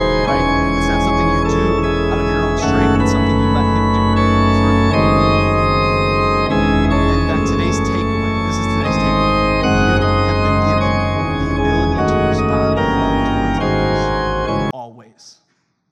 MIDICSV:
0, 0, Header, 1, 2, 480
1, 0, Start_track
1, 0, Key_signature, 4, "minor"
1, 0, Tempo, 777202
1, 162, Time_signature, 3, 2, 24, 8
1, 3521, Tempo, 784314
1, 7361, Tempo, 811908
1, 8321, Tempo, 873362
1, 8930, End_track
2, 0, Start_track
2, 0, Title_t, "Pipe organ"
2, 0, Program_c, 0, 19
2, 0, Note_on_c, 0, 27, 58
2, 0, Note_on_c, 0, 39, 63
2, 0, Note_on_c, 0, 54, 50
2, 0, Note_on_c, 0, 56, 46
2, 0, Note_on_c, 0, 63, 46
2, 0, Note_on_c, 0, 72, 77
2, 0, Note_on_c, 0, 80, 76
2, 0, Note_on_c, 0, 84, 100
2, 148, Note_off_c, 0, 27, 0
2, 148, Note_off_c, 0, 54, 0
2, 149, Note_off_c, 0, 39, 0
2, 149, Note_off_c, 0, 56, 0
2, 149, Note_off_c, 0, 63, 0
2, 149, Note_off_c, 0, 72, 0
2, 149, Note_off_c, 0, 80, 0
2, 149, Note_off_c, 0, 84, 0
2, 168, Note_on_c, 0, 61, 40
2, 168, Note_on_c, 0, 85, 90
2, 169, Note_on_c, 0, 40, 49
2, 169, Note_on_c, 0, 52, 43
2, 169, Note_on_c, 0, 56, 42
2, 170, Note_on_c, 0, 28, 51
2, 170, Note_on_c, 0, 73, 68
2, 171, Note_on_c, 0, 80, 71
2, 873, Note_off_c, 0, 85, 0
2, 874, Note_off_c, 0, 73, 0
2, 875, Note_off_c, 0, 80, 0
2, 894, Note_on_c, 0, 69, 71
2, 894, Note_on_c, 0, 81, 95
2, 1098, Note_off_c, 0, 69, 0
2, 1098, Note_off_c, 0, 81, 0
2, 1129, Note_on_c, 0, 80, 83
2, 1133, Note_on_c, 0, 68, 60
2, 1133, Note_on_c, 0, 76, 60
2, 1592, Note_off_c, 0, 40, 0
2, 1592, Note_off_c, 0, 52, 0
2, 1592, Note_off_c, 0, 56, 0
2, 1592, Note_off_c, 0, 61, 0
2, 1593, Note_off_c, 0, 28, 0
2, 1597, Note_off_c, 0, 80, 0
2, 1599, Note_off_c, 0, 68, 0
2, 1599, Note_off_c, 0, 76, 0
2, 1614, Note_on_c, 0, 42, 60
2, 1614, Note_on_c, 0, 51, 45
2, 1614, Note_on_c, 0, 57, 45
2, 1614, Note_on_c, 0, 61, 45
2, 1615, Note_on_c, 0, 78, 64
2, 1615, Note_on_c, 0, 81, 94
2, 1616, Note_on_c, 0, 30, 57
2, 1616, Note_on_c, 0, 69, 70
2, 1819, Note_off_c, 0, 69, 0
2, 1819, Note_off_c, 0, 78, 0
2, 1819, Note_off_c, 0, 81, 0
2, 1851, Note_on_c, 0, 83, 93
2, 1852, Note_on_c, 0, 71, 76
2, 2546, Note_off_c, 0, 71, 0
2, 2546, Note_off_c, 0, 83, 0
2, 2570, Note_on_c, 0, 81, 79
2, 2570, Note_on_c, 0, 85, 109
2, 2572, Note_on_c, 0, 73, 75
2, 3018, Note_off_c, 0, 42, 0
2, 3018, Note_off_c, 0, 51, 0
2, 3018, Note_off_c, 0, 57, 0
2, 3018, Note_off_c, 0, 61, 0
2, 3019, Note_off_c, 0, 30, 0
2, 3029, Note_off_c, 0, 81, 0
2, 3029, Note_off_c, 0, 85, 0
2, 3030, Note_off_c, 0, 73, 0
2, 3043, Note_on_c, 0, 56, 52
2, 3044, Note_on_c, 0, 30, 55
2, 3044, Note_on_c, 0, 42, 62
2, 3044, Note_on_c, 0, 87, 109
2, 3045, Note_on_c, 0, 51, 51
2, 3045, Note_on_c, 0, 60, 49
2, 3046, Note_on_c, 0, 75, 87
2, 3046, Note_on_c, 0, 84, 74
2, 3982, Note_off_c, 0, 30, 0
2, 3982, Note_off_c, 0, 42, 0
2, 3982, Note_off_c, 0, 56, 0
2, 3982, Note_off_c, 0, 60, 0
2, 3982, Note_off_c, 0, 87, 0
2, 3983, Note_off_c, 0, 51, 0
2, 3983, Note_off_c, 0, 75, 0
2, 3983, Note_off_c, 0, 84, 0
2, 4010, Note_on_c, 0, 61, 53
2, 4010, Note_on_c, 0, 76, 76
2, 4011, Note_on_c, 0, 40, 68
2, 4011, Note_on_c, 0, 68, 82
2, 4012, Note_on_c, 0, 28, 71
2, 4012, Note_on_c, 0, 52, 53
2, 4012, Note_on_c, 0, 56, 53
2, 4012, Note_on_c, 0, 80, 97
2, 4218, Note_off_c, 0, 68, 0
2, 4218, Note_off_c, 0, 76, 0
2, 4219, Note_off_c, 0, 80, 0
2, 4256, Note_on_c, 0, 85, 121
2, 4259, Note_on_c, 0, 81, 84
2, 4260, Note_on_c, 0, 73, 82
2, 4478, Note_off_c, 0, 40, 0
2, 4478, Note_off_c, 0, 61, 0
2, 4479, Note_off_c, 0, 28, 0
2, 4479, Note_off_c, 0, 52, 0
2, 4479, Note_off_c, 0, 56, 0
2, 4492, Note_on_c, 0, 30, 59
2, 4493, Note_on_c, 0, 42, 63
2, 4493, Note_on_c, 0, 61, 51
2, 4494, Note_on_c, 0, 52, 54
2, 4494, Note_on_c, 0, 57, 50
2, 5419, Note_off_c, 0, 30, 0
2, 5419, Note_off_c, 0, 42, 0
2, 5419, Note_off_c, 0, 52, 0
2, 5419, Note_off_c, 0, 57, 0
2, 5419, Note_off_c, 0, 61, 0
2, 5420, Note_off_c, 0, 85, 0
2, 5421, Note_off_c, 0, 81, 0
2, 5422, Note_off_c, 0, 73, 0
2, 5444, Note_on_c, 0, 87, 118
2, 5445, Note_on_c, 0, 60, 57
2, 5446, Note_on_c, 0, 32, 61
2, 5446, Note_on_c, 0, 44, 66
2, 5447, Note_on_c, 0, 51, 54
2, 5447, Note_on_c, 0, 56, 52
2, 5447, Note_on_c, 0, 75, 86
2, 5448, Note_on_c, 0, 84, 90
2, 5908, Note_off_c, 0, 87, 0
2, 5909, Note_off_c, 0, 56, 0
2, 5909, Note_off_c, 0, 60, 0
2, 5910, Note_off_c, 0, 32, 0
2, 5910, Note_off_c, 0, 44, 0
2, 5910, Note_off_c, 0, 51, 0
2, 5910, Note_off_c, 0, 75, 0
2, 5911, Note_off_c, 0, 84, 0
2, 5921, Note_on_c, 0, 56, 51
2, 5922, Note_on_c, 0, 42, 54
2, 5922, Note_on_c, 0, 51, 51
2, 5922, Note_on_c, 0, 60, 51
2, 5922, Note_on_c, 0, 90, 116
2, 5924, Note_on_c, 0, 30, 62
2, 5924, Note_on_c, 0, 78, 80
2, 5924, Note_on_c, 0, 87, 88
2, 6126, Note_off_c, 0, 90, 0
2, 6127, Note_off_c, 0, 78, 0
2, 6127, Note_off_c, 0, 87, 0
2, 6158, Note_on_c, 0, 87, 109
2, 6160, Note_on_c, 0, 84, 87
2, 6161, Note_on_c, 0, 75, 78
2, 6624, Note_off_c, 0, 87, 0
2, 6625, Note_off_c, 0, 75, 0
2, 6625, Note_off_c, 0, 84, 0
2, 6642, Note_on_c, 0, 85, 94
2, 6644, Note_on_c, 0, 73, 86
2, 6644, Note_on_c, 0, 80, 76
2, 6854, Note_off_c, 0, 42, 0
2, 6854, Note_off_c, 0, 51, 0
2, 6854, Note_off_c, 0, 56, 0
2, 6854, Note_off_c, 0, 60, 0
2, 6855, Note_off_c, 0, 30, 0
2, 6881, Note_on_c, 0, 52, 54
2, 6881, Note_on_c, 0, 61, 52
2, 6882, Note_on_c, 0, 28, 61
2, 6883, Note_on_c, 0, 56, 54
2, 6884, Note_on_c, 0, 40, 59
2, 7105, Note_off_c, 0, 85, 0
2, 7106, Note_off_c, 0, 73, 0
2, 7106, Note_off_c, 0, 80, 0
2, 7119, Note_on_c, 0, 68, 76
2, 7119, Note_on_c, 0, 80, 103
2, 7323, Note_off_c, 0, 68, 0
2, 7323, Note_off_c, 0, 80, 0
2, 7346, Note_off_c, 0, 28, 0
2, 7346, Note_off_c, 0, 52, 0
2, 7346, Note_off_c, 0, 61, 0
2, 7347, Note_off_c, 0, 40, 0
2, 7347, Note_off_c, 0, 56, 0
2, 7358, Note_on_c, 0, 78, 86
2, 7360, Note_on_c, 0, 51, 46
2, 7361, Note_on_c, 0, 42, 58
2, 7361, Note_on_c, 0, 57, 45
2, 7361, Note_on_c, 0, 61, 49
2, 7361, Note_on_c, 0, 66, 67
2, 7362, Note_on_c, 0, 30, 58
2, 7363, Note_on_c, 0, 75, 65
2, 7558, Note_off_c, 0, 78, 0
2, 7559, Note_off_c, 0, 66, 0
2, 7560, Note_off_c, 0, 75, 0
2, 7599, Note_on_c, 0, 87, 95
2, 7600, Note_on_c, 0, 75, 72
2, 7798, Note_off_c, 0, 87, 0
2, 7799, Note_off_c, 0, 75, 0
2, 7815, Note_off_c, 0, 61, 0
2, 7817, Note_off_c, 0, 30, 0
2, 7817, Note_off_c, 0, 42, 0
2, 7817, Note_off_c, 0, 51, 0
2, 7817, Note_off_c, 0, 57, 0
2, 7827, Note_on_c, 0, 31, 58
2, 7827, Note_on_c, 0, 58, 47
2, 7827, Note_on_c, 0, 61, 49
2, 7827, Note_on_c, 0, 82, 97
2, 7828, Note_on_c, 0, 43, 61
2, 7828, Note_on_c, 0, 52, 49
2, 7830, Note_on_c, 0, 70, 74
2, 7830, Note_on_c, 0, 79, 75
2, 8303, Note_off_c, 0, 31, 0
2, 8303, Note_off_c, 0, 43, 0
2, 8303, Note_off_c, 0, 52, 0
2, 8303, Note_off_c, 0, 58, 0
2, 8303, Note_off_c, 0, 61, 0
2, 8303, Note_off_c, 0, 82, 0
2, 8304, Note_off_c, 0, 70, 0
2, 8304, Note_off_c, 0, 79, 0
2, 8321, Note_on_c, 0, 84, 87
2, 8322, Note_on_c, 0, 44, 55
2, 8322, Note_on_c, 0, 66, 44
2, 8323, Note_on_c, 0, 32, 52
2, 8323, Note_on_c, 0, 56, 42
2, 8323, Note_on_c, 0, 72, 72
2, 8324, Note_on_c, 0, 51, 44
2, 8324, Note_on_c, 0, 80, 71
2, 8785, Note_off_c, 0, 84, 0
2, 8786, Note_off_c, 0, 32, 0
2, 8786, Note_off_c, 0, 44, 0
2, 8786, Note_off_c, 0, 56, 0
2, 8786, Note_off_c, 0, 66, 0
2, 8786, Note_off_c, 0, 72, 0
2, 8787, Note_off_c, 0, 51, 0
2, 8787, Note_off_c, 0, 80, 0
2, 8799, Note_on_c, 0, 85, 75
2, 8800, Note_on_c, 0, 49, 46
2, 8800, Note_on_c, 0, 52, 35
2, 8800, Note_on_c, 0, 56, 34
2, 8800, Note_on_c, 0, 73, 55
2, 8801, Note_on_c, 0, 64, 39
2, 8802, Note_on_c, 0, 80, 53
2, 8930, Note_off_c, 0, 49, 0
2, 8930, Note_off_c, 0, 52, 0
2, 8930, Note_off_c, 0, 56, 0
2, 8930, Note_off_c, 0, 64, 0
2, 8930, Note_off_c, 0, 73, 0
2, 8930, Note_off_c, 0, 80, 0
2, 8930, Note_off_c, 0, 85, 0
2, 8930, End_track
0, 0, End_of_file